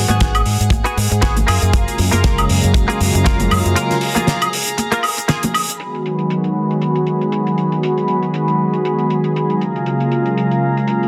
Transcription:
Already playing: G#4 F#5
0.08 G#2 D#3 F#3 G#3 B3 F#4 G#4, closed hi-hat, high conga, cabasa
0.20 G#1, kick, snare, closed hi-hat, cabasa
0.35 closed hi-hat, cabasa, high woodblock
0.46 G#2, open hi-hat
0.60 G#2, closed hi-hat, cabasa
0.70 G#1, muted clean electric guitar stroke, kick, closed hi-hat, high conga, cabasa
0.84 B3 F#4 G#4, closed hi-hat, cabasa
0.97 G#2, open hi-hat
1.10 G#2, muted clean electric guitar stroke, closed hi-hat, cabasa
1.21 G#1 B3 F#4 G#4, kick, snare, closed hi-hat, cabasa
1.36 closed hi-hat, high conga, low conga, cabasa
1.47 F#2 A#3 F4 G#4 F5 A#5, open hi-hat, high woodblock
1.62 F#2, closed hi-hat, cabasa
1.73 F#1 C#3 F#3 G#3 A#3 F4, kick, closed hi-hat, cabasa
1.88 closed hi-hat, cabasa
1.98 F#2, open hi-hat
2.11 F#2 C#3 F#3 G#3 A#3 F4 A#4, closed hi-hat, high conga, cabasa
2.24 F#1, kick, snare, closed hi-hat, cabasa
2.38 closed hi-hat, cabasa, high woodblock
2.49 F#2, open hi-hat
2.63 F#2, closed hi-hat, cabasa
2.74 F#1, muted clean electric guitar stroke, kick, closed hi-hat, high conga, cabasa
2.88 A#3 F4 G#4, closed hi-hat, cabasa
2.99 F#2 C#3 F#3 G#3 A#3 F4, open hi-hat
3.14 F#2, muted clean electric guitar stroke, closed hi-hat, cabasa
3.25 F#1 A#3 F4 A#4, kick, snare, closed hi-hat, cabasa
3.40 closed hi-hat, high conga, low conga, cabasa
3.50 F#2, muted clean electric guitar stroke, open hi-hat, high woodblock
3.66 F#2, closed hi-hat, cabasa
3.76 C#3 F#3 G#3 A#3 F4 A#4, closed hi-hat, cabasa
3.91 snare, closed hi-hat, cabasa
4.01 open hi-hat
4.15 C#3 F#3 G#3 A#3 F4 F#4 G#4, closed hi-hat, high conga, low conga, cabasa
4.27 snare, closed hi-hat, cabasa
4.42 closed hi-hat, cabasa, high woodblock
4.53 open hi-hat
4.66 closed hi-hat, cabasa
4.78 muted clean electric guitar stroke, closed hi-hat, high conga, cabasa
4.92 A#3 F4 A#4, closed hi-hat, cabasa
5.03 open hi-hat, high woodblock
5.17 muted clean electric guitar stroke, closed hi-hat, cabasa
5.28 A#3 F4 G#4, snare, closed hi-hat, cabasa
5.43 closed hi-hat, high conga, low conga, cabasa
5.54 muted clean electric guitar stroke, open hi-hat, high woodblock
5.69 closed hi-hat, cabasa
5.79 D#3 F#3 G#3 B3 F#4 G#4 B5, closed hi-hat
5.95 closed hi-hat
6.06 closed hi-hat
6.19 closed hi-hat
6.30 closed hi-hat
6.44 closed hi-hat
6.71 closed hi-hat
6.82 closed hi-hat
6.96 closed hi-hat
7.07 closed hi-hat
7.21 closed hi-hat
7.32 closed hi-hat
7.47 closed hi-hat
7.58 closed hi-hat
7.72 closed hi-hat
7.83 closed hi-hat
7.98 closed hi-hat
8.08 closed hi-hat
8.23 closed hi-hat
8.34 closed hi-hat
8.48 closed hi-hat
8.74 closed hi-hat
8.85 closed hi-hat
8.99 closed hi-hat
9.10 closed hi-hat
9.24 closed hi-hat
9.36 closed hi-hat
9.50 closed hi-hat
9.60 C#3 F#3 G#3 A#3 F4 F5 A#5, closed hi-hat
9.76 closed hi-hat
9.86 closed hi-hat
10.00 closed hi-hat
10.12 closed hi-hat
10.26 closed hi-hat
10.38 closed hi-hat
10.51 closed hi-hat
10.77 closed hi-hat
10.88 closed hi-hat
11.03 closed hi-hat

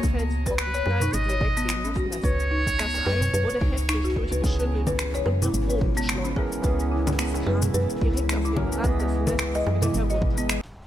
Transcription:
0.03 C#2, kick, shaker
0.19 B3, shaker
0.46 B4, kick, darbuka tek, shaker
0.58 B4, finger snap, shaker
0.74 C#5, darbuka tek, shaker
0.86 F#2, darbuka tek
1.00 D#4, darbuka ka, darbuka dum, shaker
1.13 G#1 D#5, shaker
1.29 C#5, darbuka ka, shaker
1.40 kick, darbuka tek, darbuka dum
1.57 B3, shaker
1.69 finger snap, shaker
1.85 C#4, shaker
1.96 F#4, kick, darbuka tek
2.11 darbuka ka, shaker
2.24 C#2 B4 C#5, kick, shaker
2.40 shaker
2.51 D#4
2.67 kick, darbuka tek, shaker
2.79 B3, finger snap, shaker
2.94 darbuka tek, shaker
3.06 F#2 B4, darbuka tek
3.21 darbuka ka, darbuka dum, shaker
3.34 F#2 B4, shaker
3.50 shaker
3.61 C#2 D#4, kick, darbuka ka, darbuka tek
3.77 shaker
3.89 D#4, finger snap, shaker
4.04 F#4, shaker
4.16 kick, darbuka ka
4.32 C#2 B4, shaker
4.42 C#2 C#3 E3 B3 C#4, kick, shaker
4.46 G#4
4.59 B3, shaker
4.87 B4, kick, darbuka tek, low conga, shaker
4.93 G#3
4.99 finger snap, shaker
5.14 C#5, darbuka tek, shaker
5.25 F#2 B3, darbuka tek
5.42 E4, darbuka ka, darbuka dum, shaker
5.54 G#1, shaker
5.69 C#5, darbuka ka, shaker
5.81 kick, darbuka tek, darbuka dum
5.97 B3, shaker
6.09 finger snap, shaker
6.25 C#4, shaker
6.32 E4
6.36 E3 B3 C#4 G#4 A#4, kick, darbuka tek
6.51 darbuka ka, shaker
6.62 C#2 E3 B3 C#4 G#4 B4, kick, shaker
6.80 shaker
6.91 E4
7.07 darbuka tek, low conga, shaker
7.19 B3, finger snap, shaker
7.34 darbuka tek, shaker
7.47 F#2 B4, darbuka tek
7.62 darbuka ka, darbuka dum, shaker
7.74 F#2 B4, shaker
7.90 shaker
8.01 C#2 E4, kick, darbuka ka
8.17 shaker
8.29 B3, finger snap, shaker
8.45 E4, shaker
8.56 E3 B3 C#4 A#4, kick, darbuka ka, low conga
8.72 B3, shaker
8.82 C#2 E3 B3 D#5, kick, shaker
8.86 G#4
9.00 B3, shaker
9.23 D#5, kick, darbuka tek, low conga, shaker
9.28 B4
9.39 finger snap, shaker
9.55 D#5, darbuka tek, shaker
9.67 F#2, darbuka tek
9.82 E4, darbuka ka, darbuka dum, shaker
9.94 G#1, shaker
10.10 D#5, darbuka ka, shaker
10.21 kick, darbuka tek, darbuka dum
10.37 B3, shaker
10.49 finger snap, shaker

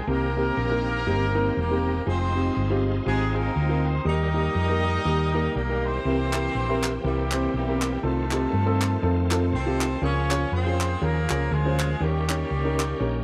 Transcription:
0.07 C2 C3 D#3 A#3 C4 D#4 G4 A#4
0.36 A#3 C4 D#4 G4
0.57 A#1
0.71 A#3 C4 D#4 A#4
1.06 G1 A#3 C4 D#4 G4
1.35 A#3 C4 D#4 A#4
1.57 E1 A#3 D#4 G4 A#4
1.71 A#3 C4 D#4 G4
2.06 F1 G#3 C4 D#4 F4 G#4 C5
2.35 C4 D#4 F4 G4
2.57 G1
2.70 C4 D#4 F4 G4
3.05 G#1 G#3 C4 D#4 F4 G4 G#4
3.34 A#3 C4 D#4 F4 G#4 A#4
3.56 D2
3.69 C4 D#4 F4 A#4
3.85 C4 C5
4.04 D#2 D#3 G3 A#3 D#4 F#4 G4 A#4 D#5
4.11 G4
4.34 A#3 D#4 G4 A#4
4.55 F2
4.69 A#3 D#4 G4 A#4
5.05 D#2 A#3 D#4 G4 A#4
5.34 A#3 D#4 G4 A#4
5.55 B1 A#3 A#4
5.69 A#3 D#4 G4 A#4
5.84 C4 E4 G4 C5
6.04 C2 C3 E3 A#3 C4 E4 F4 G4 A#4
6.10 G4
6.33 C4 E4 G4 A#4, clap
6.55 A#1
6.69 C4 E4 G4 A#4
6.83 clap
7.04 C2 G3 A#3 C4 E4 G4 A#4
7.31 C4 E4 G4 C5, clap
7.54 B1 G3 A#3 E4 G4
7.67 C4 E4 G4 A#4
7.82 clap
8.02 C2 C3 D#3 A3 C4 D#4 F4 A4
8.31 C4 D#4 F4 G4, clap
8.53 G2
8.66 C4 D#4 F4 A4
8.81 clap
9.02 F2 C4 D#4 F4 A4
9.31 C4 D#4 F4 A4, clap
9.52 C2 C4 D#4 A4 C5
9.66 C4 D#4 F4 G4
9.81 clap
10.02 C#2 C#3 F3 A#3 C4 C#4 F4 G#4 A#4 C#5
10.08 C#4
10.30 C#4 F4 G#4 C#5, clap
10.52 F2 C4 F4 G#4 C5
10.66 C#4 F4 G#4 C5
10.81 clap
11.01 D#2 A#3 C#4 F4 G#4 A#4
11.30 C#2 C#4 F4 G#4 A#4, clap
11.51 D2 G#3 F4 G#4
11.65 C#4 F4 G#4 C5
11.79 clap
12.00 D#2 D#3 G3 A#3 C#4 D#4 G4 A#4
12.29 C#4 D#4 G4 C#5, clap
12.51 C#2
12.64 C#4 D#4 G4 A#4
12.80 clap
13.00 A#1 C#4 D#4 G4 A#4

